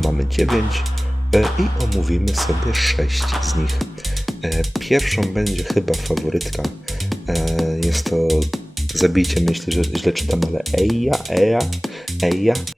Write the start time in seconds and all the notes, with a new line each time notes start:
0.03 C2, closed hi-hat
0.39 closed hi-hat
0.50 clap, closed hi-hat
0.86 closed hi-hat
0.98 closed hi-hat
1.33 closed hi-hat
1.45 clap, closed hi-hat
1.80 closed hi-hat
1.92 closed hi-hat
2.28 closed hi-hat
2.39 clap, closed hi-hat
2.75 closed hi-hat
2.87 closed hi-hat
3.22 clap, closed hi-hat
3.34 clap, closed hi-hat
3.69 closed hi-hat
3.81 kick, closed hi-hat
4.05 G1, open hi-hat
4.17 closed hi-hat
4.28 kick, closed hi-hat
4.52 G1, open hi-hat
4.64 closed hi-hat
4.76 kick, closed hi-hat
4.99 G1, open hi-hat
5.11 G2, closed hi-hat
5.23 kick, closed hi-hat
5.35 G1
5.46 G1, open hi-hat
5.58 closed hi-hat
5.70 kick, closed hi-hat
5.94 G1, open hi-hat
6.06 closed hi-hat
6.17 kick, closed hi-hat
6.41 G1, open hi-hat
6.53 closed hi-hat
6.65 kick, closed hi-hat
6.88 G1, open hi-hat
7.00 G2, closed hi-hat
7.12 kick, closed hi-hat
7.24 G1
7.35 G1, open hi-hat
7.47 closed hi-hat
7.59 kick, closed hi-hat
7.83 D2, open hi-hat
7.95 closed hi-hat
8.06 kick, closed hi-hat
8.30 D2, open hi-hat
8.42 closed hi-hat
8.53 kick, closed hi-hat
8.77 D2, open hi-hat
8.89 D1, closed hi-hat
9.01 kick, closed hi-hat
9.13 D2
9.24 D2, open hi-hat
9.36 closed hi-hat
9.48 kick, closed hi-hat
9.72 D2, open hi-hat
9.84 closed hi-hat
9.95 kick, closed hi-hat
10.19 D2, open hi-hat
10.31 closed hi-hat
10.42 kick, closed hi-hat
10.66 D2, open hi-hat
10.78 D2, closed hi-hat
10.90 kick, closed hi-hat
11.02 D2
11.13 D1, open hi-hat
11.25 closed hi-hat
11.37 kick, closed hi-hat
11.61 F2, open hi-hat
11.73 closed hi-hat
11.84 kick, closed hi-hat
12.08 F2, open hi-hat
12.20 closed hi-hat
12.31 kick, closed hi-hat
12.55 F2, open hi-hat
12.67 F1, closed hi-hat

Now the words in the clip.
mamy dziewięć e, i omówimy sobie sześć z nich. E, Pierwszą będzie chyba faworytka. E, Jest to, zabijcie myśli, że źle czytam, ale Eja, Eja, Eja